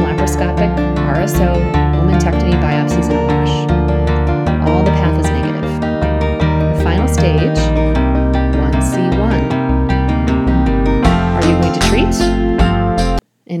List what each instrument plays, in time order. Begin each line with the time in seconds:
Already playing: analog synth bass D2, steel-string acoustic guitar D3 F3 D4 F4 A4, five-string banjo A3 F4
0.00 five-string banjo D4
0.18 analog synth bass D2, steel-string acoustic guitar D3, five-string banjo F3
0.38 five-string banjo D4
0.57 analog synth bass C2, steel-string acoustic guitar F3, five-string banjo F4
0.77 five-string banjo D4, steel-string acoustic guitar D4
0.96 steel-string acoustic guitar D3, five-string banjo A3
1.15 steel-string acoustic guitar F4, five-string banjo F4
1.34 analog synth bass C2, steel-string acoustic guitar F3, five-string banjo A3
1.54 five-string banjo D4, steel-string acoustic guitar A4
1.74 analog synth bass D2, steel-string acoustic guitar D3, five-string banjo D3
1.93 five-string banjo D4
2.12 steel-string acoustic guitar F3, five-string banjo F4
2.32 steel-string acoustic guitar A#3, five-string banjo D4
2.51 steel-string acoustic guitar D3, five-string banjo A#3
2.71 steel-string acoustic guitar D4, five-string banjo F4
2.90 analog synth bass D2, steel-string acoustic guitar F3, five-string banjo A#3
3.10 five-string banjo D4, steel-string acoustic guitar A#4
3.29 five-string banjo D3, steel-string acoustic guitar D3
3.49 five-string banjo D4
3.68 analog synth bass D2, steel-string acoustic guitar F3, five-string banjo F4
3.88 steel-string acoustic guitar A#3, five-string banjo D4
4.07 steel-string acoustic guitar D3, five-string banjo A#3
4.27 steel-string acoustic guitar D4, five-string banjo F4
4.46 analog synth bass D#2, steel-string acoustic guitar D#3, five-string banjo G3
4.66 five-string banjo D#4, steel-string acoustic guitar A#4
4.86 steel-string acoustic guitar D#3, five-string banjo G3
5.05 five-string banjo D#4
5.24 steel-string acoustic guitar G3, five-string banjo G4
5.43 steel-string acoustic guitar A#3, five-string banjo D#4
5.62 analog synth bass D#2, five-string banjo A#3
5.82 steel-string acoustic guitar D#4, five-string banjo G4
6.01 analog synth bass D2, steel-string acoustic guitar G3, five-string banjo A#3
6.21 five-string banjo D#4, steel-string acoustic guitar A#4
6.40 analog synth bass D#2, steel-string acoustic guitar D#3, five-string banjo G3
6.60 five-string banjo D#4
6.78 analog synth bass D#2, steel-string acoustic guitar G3, five-string banjo G4
6.98 steel-string acoustic guitar A#3, five-string banjo D#4
7.17 steel-string acoustic guitar D#3, five-string banjo A#3
7.38 steel-string acoustic guitar D#4, five-string banjo G4
7.57 analog synth bass A#1, steel-string acoustic guitar G3, five-string banjo A#3
7.75 five-string banjo D#4, steel-string acoustic guitar A#4
7.95 analog synth bass C2, steel-string acoustic guitar C3, five-string banjo G3
8.15 five-string banjo D#4
8.33 steel-string acoustic guitar G3, five-string banjo G4
8.53 steel-string acoustic guitar A#3, five-string banjo D#4
8.72 steel-string acoustic guitar C3, five-string banjo A#3
8.92 steel-string acoustic guitar D#4, five-string banjo G4
9.12 analog synth bass C2, steel-string acoustic guitar G3, five-string banjo A#3
9.30 five-string banjo D#4, steel-string acoustic guitar A#4
9.50 steel-string acoustic guitar C3, five-string banjo G3
9.69 analog synth bass C2, five-string banjo D#4
9.89 analog synth bass C2, steel-string acoustic guitar G3, five-string banjo G4
10.08 analog synth bass D2, steel-string acoustic guitar A#3, five-string banjo D#4
10.27 steel-string acoustic guitar C3, five-string banjo A#3
10.46 analog synth bass C2, steel-string acoustic guitar D#4, five-string banjo G4
10.65 analog synth bass G1, steel-string acoustic guitar G3, five-string banjo A#3
10.86 five-string banjo D#4, steel-string acoustic guitar A#4
11.03 analog synth bass F1, steel-string acoustic guitar F3, five-string banjo A3 G4, grand piano C4 F4 G4 A4 F5, kick, crash, tambourine
11.43 steel-string acoustic guitar C4, five-string banjo D#4, clap, tambourine
11.62 five-string banjo F4
11.81 analog synth bass F1, steel-string acoustic guitar A3, five-string banjo G4, clap, tambourine
12.19 analog synth bass G1, steel-string acoustic guitar F4, five-string banjo F4, tambourine
12.58 analog synth bass G1, steel-string acoustic guitar F3, grand piano C4 F4 G4 A4 F5, five-string banjo C4, kick, tambourine
12.97 analog synth bass F1, steel-string acoustic guitar C4, five-string banjo F4, tambourine